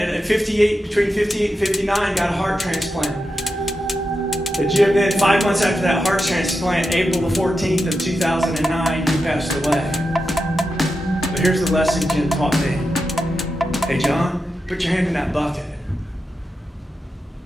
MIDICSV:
0, 0, Header, 1, 4, 480
1, 0, Start_track
1, 0, Key_signature, 1, "minor"
1, 0, Tempo, 431655
1, 1452, Time_signature, 4, 2, 24, 8
1, 15900, End_track
2, 0, Start_track
2, 0, Title_t, "Synth texture"
2, 0, Program_c, 0, 99
2, 1456, Note_on_c, 0, 67, 83
2, 5291, Note_on_c, 0, 64, 82
2, 5324, Note_off_c, 0, 67, 0
2, 9133, Note_on_c, 0, 79, 81
2, 9161, Note_off_c, 0, 64, 0
2, 12975, Note_on_c, 0, 59, 87
2, 13002, Note_off_c, 0, 79, 0
2, 15883, Note_off_c, 0, 59, 0
2, 15900, End_track
3, 0, Start_track
3, 0, Title_t, "Ambient pad"
3, 0, Program_c, 1, 92
3, 1453, Note_on_c, 1, 52, 75
3, 1453, Note_on_c, 1, 59, 77
3, 9132, Note_on_c, 1, 54, 75
3, 9162, Note_off_c, 1, 59, 0
3, 15900, Note_off_c, 1, 52, 0
3, 15900, Note_off_c, 1, 54, 0
3, 15900, End_track
4, 0, Start_track
4, 0, Title_t, "Drums"
4, 1453, Note_on_c, 9, 42, 74
4, 1564, Note_off_c, 9, 42, 0
4, 1841, Note_on_c, 9, 42, 48
4, 1933, Note_off_c, 9, 42, 0
4, 1933, Note_on_c, 9, 42, 72
4, 2044, Note_off_c, 9, 42, 0
4, 2173, Note_on_c, 9, 42, 51
4, 2284, Note_off_c, 9, 42, 0
4, 2413, Note_on_c, 9, 42, 80
4, 2524, Note_off_c, 9, 42, 0
4, 2893, Note_on_c, 9, 42, 81
4, 3004, Note_off_c, 9, 42, 0
4, 3042, Note_on_c, 9, 42, 53
4, 3134, Note_off_c, 9, 42, 0
4, 3134, Note_on_c, 9, 42, 53
4, 3245, Note_off_c, 9, 42, 0
4, 3373, Note_on_c, 9, 42, 78
4, 3484, Note_off_c, 9, 42, 0
4, 3762, Note_on_c, 9, 42, 50
4, 3853, Note_off_c, 9, 42, 0
4, 3853, Note_on_c, 9, 42, 77
4, 3964, Note_off_c, 9, 42, 0
4, 4093, Note_on_c, 9, 42, 54
4, 4204, Note_off_c, 9, 42, 0
4, 4332, Note_on_c, 9, 42, 80
4, 4443, Note_off_c, 9, 42, 0
4, 4812, Note_on_c, 9, 42, 78
4, 4923, Note_off_c, 9, 42, 0
4, 4961, Note_on_c, 9, 42, 54
4, 5052, Note_off_c, 9, 42, 0
4, 5052, Note_on_c, 9, 42, 53
4, 5163, Note_off_c, 9, 42, 0
4, 5292, Note_on_c, 9, 42, 75
4, 5404, Note_off_c, 9, 42, 0
4, 5682, Note_on_c, 9, 42, 50
4, 5772, Note_off_c, 9, 42, 0
4, 5772, Note_on_c, 9, 42, 72
4, 5883, Note_off_c, 9, 42, 0
4, 6013, Note_on_c, 9, 42, 53
4, 6124, Note_off_c, 9, 42, 0
4, 6253, Note_on_c, 9, 42, 78
4, 6364, Note_off_c, 9, 42, 0
4, 6733, Note_on_c, 9, 42, 77
4, 6844, Note_off_c, 9, 42, 0
4, 6882, Note_on_c, 9, 42, 52
4, 6973, Note_off_c, 9, 42, 0
4, 6973, Note_on_c, 9, 42, 51
4, 7084, Note_off_c, 9, 42, 0
4, 7213, Note_on_c, 9, 42, 73
4, 7324, Note_off_c, 9, 42, 0
4, 7602, Note_on_c, 9, 42, 45
4, 7693, Note_off_c, 9, 42, 0
4, 7693, Note_on_c, 9, 42, 73
4, 7804, Note_off_c, 9, 42, 0
4, 7933, Note_on_c, 9, 42, 52
4, 8044, Note_off_c, 9, 42, 0
4, 8173, Note_on_c, 9, 42, 73
4, 8285, Note_off_c, 9, 42, 0
4, 8653, Note_on_c, 9, 42, 71
4, 8764, Note_off_c, 9, 42, 0
4, 8802, Note_on_c, 9, 42, 47
4, 8893, Note_off_c, 9, 42, 0
4, 8893, Note_on_c, 9, 42, 50
4, 9005, Note_off_c, 9, 42, 0
4, 9133, Note_on_c, 9, 42, 73
4, 9244, Note_off_c, 9, 42, 0
4, 9373, Note_on_c, 9, 77, 52
4, 9484, Note_off_c, 9, 77, 0
4, 9521, Note_on_c, 9, 42, 43
4, 9612, Note_off_c, 9, 42, 0
4, 9612, Note_on_c, 9, 42, 68
4, 9612, Note_on_c, 9, 77, 75
4, 9723, Note_off_c, 9, 42, 0
4, 9723, Note_off_c, 9, 77, 0
4, 9852, Note_on_c, 9, 42, 50
4, 9852, Note_on_c, 9, 77, 53
4, 9963, Note_off_c, 9, 42, 0
4, 9963, Note_off_c, 9, 77, 0
4, 10092, Note_on_c, 9, 38, 109
4, 10092, Note_on_c, 9, 42, 74
4, 10203, Note_off_c, 9, 38, 0
4, 10203, Note_off_c, 9, 42, 0
4, 10572, Note_on_c, 9, 42, 69
4, 10683, Note_off_c, 9, 42, 0
4, 10720, Note_on_c, 9, 42, 49
4, 10812, Note_off_c, 9, 42, 0
4, 10812, Note_on_c, 9, 42, 49
4, 10812, Note_on_c, 9, 77, 60
4, 10924, Note_off_c, 9, 42, 0
4, 10924, Note_off_c, 9, 77, 0
4, 11052, Note_on_c, 9, 42, 72
4, 11163, Note_off_c, 9, 42, 0
4, 11292, Note_on_c, 9, 77, 54
4, 11403, Note_off_c, 9, 77, 0
4, 11441, Note_on_c, 9, 38, 30
4, 11441, Note_on_c, 9, 42, 45
4, 11532, Note_off_c, 9, 42, 0
4, 11532, Note_on_c, 9, 42, 72
4, 11532, Note_on_c, 9, 77, 74
4, 11553, Note_off_c, 9, 38, 0
4, 11643, Note_off_c, 9, 42, 0
4, 11643, Note_off_c, 9, 77, 0
4, 11772, Note_on_c, 9, 42, 48
4, 11772, Note_on_c, 9, 77, 58
4, 11883, Note_off_c, 9, 42, 0
4, 11883, Note_off_c, 9, 77, 0
4, 12012, Note_on_c, 9, 38, 112
4, 12012, Note_on_c, 9, 42, 74
4, 12123, Note_off_c, 9, 38, 0
4, 12123, Note_off_c, 9, 42, 0
4, 12492, Note_on_c, 9, 42, 73
4, 12603, Note_off_c, 9, 42, 0
4, 12641, Note_on_c, 9, 42, 46
4, 12733, Note_off_c, 9, 42, 0
4, 12733, Note_on_c, 9, 42, 52
4, 12844, Note_off_c, 9, 42, 0
4, 12973, Note_on_c, 9, 42, 74
4, 13084, Note_off_c, 9, 42, 0
4, 13213, Note_on_c, 9, 77, 52
4, 13324, Note_off_c, 9, 77, 0
4, 13362, Note_on_c, 9, 42, 47
4, 13453, Note_off_c, 9, 42, 0
4, 13453, Note_on_c, 9, 42, 69
4, 13453, Note_on_c, 9, 77, 74
4, 13564, Note_off_c, 9, 42, 0
4, 13564, Note_off_c, 9, 77, 0
4, 13693, Note_on_c, 9, 42, 52
4, 13693, Note_on_c, 9, 77, 54
4, 13804, Note_off_c, 9, 42, 0
4, 13804, Note_off_c, 9, 77, 0
4, 13932, Note_on_c, 9, 38, 117
4, 13932, Note_on_c, 9, 42, 78
4, 14044, Note_off_c, 9, 38, 0
4, 14044, Note_off_c, 9, 42, 0
4, 14413, Note_on_c, 9, 42, 75
4, 14524, Note_off_c, 9, 42, 0
4, 14562, Note_on_c, 9, 42, 48
4, 14652, Note_off_c, 9, 42, 0
4, 14652, Note_on_c, 9, 42, 53
4, 14652, Note_on_c, 9, 77, 59
4, 14763, Note_off_c, 9, 42, 0
4, 14763, Note_off_c, 9, 77, 0
4, 14892, Note_on_c, 9, 42, 72
4, 15003, Note_off_c, 9, 42, 0
4, 15132, Note_on_c, 9, 77, 50
4, 15244, Note_off_c, 9, 77, 0
4, 15281, Note_on_c, 9, 38, 32
4, 15281, Note_on_c, 9, 42, 48
4, 15373, Note_off_c, 9, 42, 0
4, 15373, Note_on_c, 9, 42, 73
4, 15373, Note_on_c, 9, 77, 74
4, 15393, Note_off_c, 9, 38, 0
4, 15484, Note_off_c, 9, 42, 0
4, 15484, Note_off_c, 9, 77, 0
4, 15613, Note_on_c, 9, 42, 53
4, 15613, Note_on_c, 9, 77, 51
4, 15724, Note_off_c, 9, 42, 0
4, 15724, Note_off_c, 9, 77, 0
4, 15900, End_track
0, 0, End_of_file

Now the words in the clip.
And at 58, between 58 and 59, got a heart transplant. And Jim then, five months after that heart transplant, April the 14th of 2009, he passed away. But here's the lesson Jim taught me. Hey, Jon, Put your hand in that bucket.